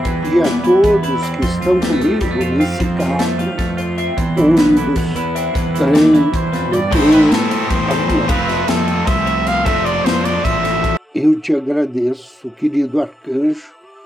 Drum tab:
CC |-------|-------|-------|-------|
RD |-------|-------|-------|-------|
HH |xxxxxxx|xxxxxxx|xxxxxxx|xxxxxxx|
SD |--o----|--o-o--|-oo-o--|--o-o--|
BD |o---o--|o---o--|o---o--|o---o--|

CC |-------|x------|-------|-------|
RD |-------|-xxxxxx|xxxxxxx|xxxxxxx|
HH |xxxxxxx|-------|-------|-------|
SD |--o--o-|--o--o-|-oo-o-o|--o--o-|
BD |o---o--|o---o-o|o---o--|o---o-o|